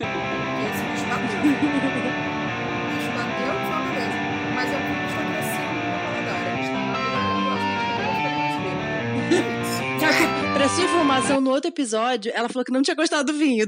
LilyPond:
<<
  \new Staff \with { instrumentName = "Lead electric guitar" } { \time 4/4 \key g \minor \tempo 4 = 148 r1 | r1 | r1 | r1 |
r4 e''8 c''4 bes'4 a'8~ | a'4 r2. | r4 e''8 d''4 c''4 a'8 | }
  \new Staff \with { instrumentName = "Overdriven electric guitar" } { \clef bass \time 4/4 \key g \minor <c g c' e'>8 <c g c' e'>8 <c g c' e'>8 <g, d g bes d'>8 <g, d g bes d'>8 <g, d g bes d'>8 <g, d g bes d'>8 <g, d g bes d'>8 | <d fis a d'>8 <d fis a d'>8 <d fis a d'>8 <d fis a d'>8 <bes, d f bes d'>8 <bes, d f bes d'>8 <bes, d f bes d'>8 <bes, d f bes d'>8 | <c g c' e'>8 <c g c' e'>8 <c g c' e'>8 <g, d g bes d'>8 <g, d g bes d'>8 <g, d g bes d'>8 <g, d g bes d'>8 <g, d g bes d'>8 | <d fis a d'>8 <d fis a d'>8 <d fis a d'>8 <d fis a d'>8 <bes, f bes d'>8 <bes, f bes d'>8 <bes, f bes d'>8 <bes, f bes d'>8 |
c8 g8 c'8 g,8 g8 d'8 bes8 g8 | d8 d8 fis8 a8 bes,8 d'8 bes8 f8 | c8 c8 g8 g,8 g8 d'8 bes8 g8 | }
>>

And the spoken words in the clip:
Porque esse bicho bateu, viu? O bicho bateu, que foi uma beleza mas é um vinho que está crescendo no meu paladar. Ele está melhorando às medidas que eu vou ficando mais bêbada. É isso. Caco, pra sua informação, no outro episódio, ela falou que não tinha gostado do vinho,